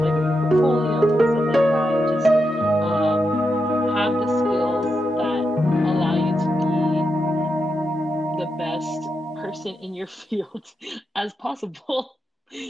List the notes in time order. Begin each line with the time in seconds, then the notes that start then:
Already playing: D#3 F4 A#4 D#5 F5 D#6
0.16 D#4
0.50 A#3 F#4
0.85 D#4
1.02 G#4
1.19 A#3 A#4
1.54 F4 C#5
1.89 D#4
2.25 A#3 D#5
2.60 G#2 B4 G#5
2.96 D#4
3.33 B3
3.69 D#4
4.07 B3
4.45 G#4
4.83 D#4
5.23 B3
5.57 D#3
5.62 F#3 D#4 D#5 F5 A#5
5.67 A#3
5.71 D#4 F4